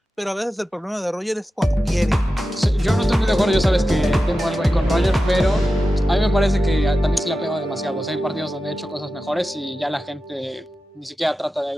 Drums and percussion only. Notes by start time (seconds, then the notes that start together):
1.62 kick, closed hi-hat
1.77 high conga
1.87 snare, closed hi-hat, open hi-hat, low conga
2.01 closed hi-hat, high conga
2.12 kick, snare, clap, closed hi-hat
2.37 clap, closed hi-hat, open hi-hat
2.52 closed hi-hat
2.63 kick, closed hi-hat
2.78 snare
2.88 closed hi-hat, open hi-hat, low conga
3.03 snare, closed hi-hat, high conga
3.13 kick, snare, clap, closed hi-hat
3.28 closed hi-hat
3.33 closed hi-hat
3.38 closed hi-hat, open hi-hat, high conga
3.53 closed hi-hat
3.63 kick, closed hi-hat
3.79 high conga
3.89 closed hi-hat, open hi-hat, low conga
4.03 snare, closed hi-hat, high conga
4.14 kick, snare, clap, closed hi-hat
4.39 closed hi-hat, open hi-hat
4.54 closed hi-hat
4.65 kick, closed hi-hat
4.90 closed hi-hat, open hi-hat
5.04 kick, snare, closed hi-hat, high conga
5.15 kick, snare, clap, closed hi-hat
5.29 closed hi-hat
5.35 closed hi-hat
5.39 kick, crash, high conga
5.54 low conga